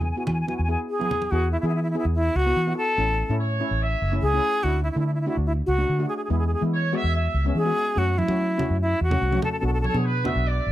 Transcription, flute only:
0.04 0.11 G#5 medium
0.11 0.18 G#5 soft
0.19 0.25 G#5 medium
0.26 0.33 G#5 soft
0.33 0.40 G#5 medium
0.41 0.48 G#5 medium
0.49 0.56 G#5 medium
0.57 0.63 G#5 medium
0.64 0.71 G#5 medium
0.71 0.79 G#5 medium
0.90 1.33 G#4 medium
1.31 1.51 F#4 medium
1.52 1.60 E4 medium
1.60 1.67 E4 medium
1.68 1.74 E4 medium
1.75 1.82 E4 medium
1.83 1.90 E4 medium
1.91 1.97 E4 medium
1.98 2.05 E4 medium
2.15 2.38 E4 loud
2.36 2.77 F#4 loud
2.77 3.36 A4 loud
4.22 4.65 G#4 loud
4.63 4.83 F#4 loud
4.83 4.91 E4 medium
4.91 4.99 E4 medium
4.99 5.06 E4 medium
5.07 5.14 E4 medium
5.14 5.20 E4 medium
5.21 5.28 E4 medium
5.28 5.36 E4 medium
5.46 5.52 E4 medium
5.66 6.06 F#4 loud
6.09 6.16 G#4 medium
6.17 6.24 G#4 medium
6.24 6.31 G#4 medium
6.32 6.38 G#4 medium
6.39 6.46 G#4 medium
6.47 6.53 G#4 medium
6.54 6.62 G#4 medium
7.56 8.00 G#4 loud
7.98 8.20 F#4 loud
8.18 8.80 E4 medium
8.82 9.00 E4 loud
9.03 9.40 F#4 loud
9.44 9.50 A4 loud
9.52 9.58 A4 medium
9.60 9.65 A4 medium
9.67 9.73 A4 medium
9.73 9.80 A4 medium
9.81 9.87 A4 medium
9.88 9.95 A4 medium

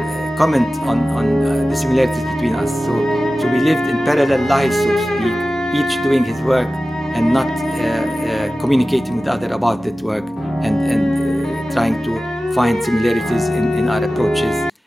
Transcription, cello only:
0.00 0.86 D#4 soft
0.84 1.72 C#4 medium
1.71 2.55 D#4 medium
2.56 3.44 D#4 medium
3.42 4.31 F4 medium
4.31 5.26 G#4 medium
5.25 6.31 F4 medium
6.30 9.46 D#4 soft
10.50 11.46 C#4 medium
11.44 11.70 D#4 soft
11.69 11.93 C#4 soft
11.92 12.18 D#4 soft
12.16 12.41 F4 soft
12.39 12.65 F#4 medium
12.63 12.86 A#4 medium
12.84 13.31 G#4 medium
13.29 14.20 F#4 medium
14.19 14.70 F4 medium

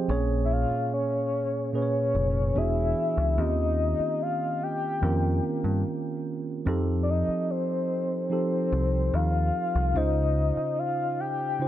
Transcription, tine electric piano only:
0.00 0.11 F3 medium
0.00 0.11 C4 medium
0.00 0.12 G4 medium
0.00 0.10 G#4 medium
0.00 0.11 C5 medium
0.00 0.11 D#5 medium
0.00 0.12 G5 medium
0.08 1.37 A#2 medium
0.08 1.38 A#3 medium
0.08 1.38 C#4 medium
0.08 1.39 G#4 medium
0.08 1.39 C#5 loud
1.73 2.55 A#2 medium
1.73 2.56 A#3 medium
1.73 2.56 C#4 medium
1.73 2.56 G#4 medium
1.73 1.81 B4 medium
1.82 2.60 C#5 medium
2.55 3.21 E3 medium
2.55 3.21 B3 medium
2.55 3.22 D4 medium
2.55 3.22 F#4 medium
2.55 3.23 G#4 medium
3.37 4.66 D#3 medium
3.37 4.67 A#3 medium
3.37 4.67 C4 medium
3.37 4.67 C#4 medium
3.37 4.67 F4 medium
3.37 4.68 G4 medium
5.01 6.31 D#3 medium
5.01 6.31 A#3 medium
5.01 6.31 C4 medium
5.01 6.32 C#4 medium
5.01 6.32 F4 medium
5.01 6.32 A#4 medium
6.66 7.95 F3 medium
6.66 7.95 C4 medium
6.66 7.96 D#4 medium
6.66 7.96 G4 medium
6.66 7.96 A4 loud
8.30 9.59 F3 medium
8.30 9.60 C4 medium
8.30 9.60 D#4 medium
8.30 9.60 G4 medium
8.30 9.61 A4 medium
9.94 11.24 C#3 medium
9.94 11.24 C#4 medium
9.94 11.24 D#4 medium
9.94 11.25 F4 medium
9.94 11.25 C5 medium
11.59 11.68 C#3 medium
11.59 11.68 C#4 medium
11.59 11.68 D#4 medium
11.59 11.68 F4 medium
11.59 11.68 C5 medium

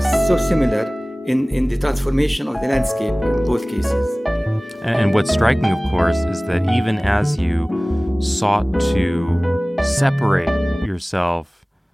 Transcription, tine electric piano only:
0.11 1.38 A3 medium
0.11 1.38 C#4 medium
0.11 1.39 E4 medium
0.11 1.39 F#4 medium
0.11 1.39 G#4 medium
2.55 2.71 E5 medium
2.55 2.72 G#5 medium
2.73 2.88 C#5 medium
2.73 2.87 E5 medium
2.89 3.07 A4 medium
2.89 3.06 C#5 medium
3.08 3.40 F#4 medium
3.08 3.40 A4 medium
3.22 4.49 A3 medium
3.22 4.49 B3 medium
3.22 4.49 C#4 soft
3.22 4.49 E4 medium
3.22 4.50 G#4 medium
4.94 5.30 C#3 medium
4.94 5.29 A3 medium
4.94 5.29 B3 medium
4.94 5.30 E4 soft
4.94 5.31 G#4 medium
5.29 5.93 D3 medium
5.29 5.92 G3 medium
5.29 5.93 A#3 medium
5.29 5.93 F4 medium
5.29 5.94 A4 medium
5.98 7.24 F#3 medium
5.98 7.25 A3 medium
5.98 7.25 C#4 medium
5.98 7.25 E4 medium
5.98 7.26 G#4 medium
7.69 8.65 F#3 medium
7.69 8.65 A3 medium
7.69 8.65 C#4 medium
7.69 8.66 E4 medium
7.69 8.66 F#4 medium
8.73 10.00 F3 medium
8.73 10.00 A3 medium
8.73 10.00 B3 medium
8.73 10.01 C#4 medium
8.73 10.01 G#4 medium
10.45 10.86 F3 medium
10.45 10.86 A3 medium
10.45 10.86 B3 medium
10.45 10.86 C#4 medium
10.45 10.55 G#4 medium
10.55 10.86 A4 medium

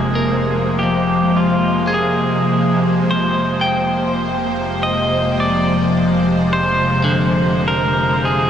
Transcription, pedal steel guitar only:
0.00 0.75 G#4 medium
0.79 1.38 G4 medium
1.37 1.96 F4 medium
1.94 2.77 G#4 medium
3.11 4.83 C5 medium
4.83 5.40 D#5 medium
5.40 6.50 D5 medium
6.53 7.71 C5 loud
7.68 8.27 A#4 loud
8.25 8.49 G#4 medium

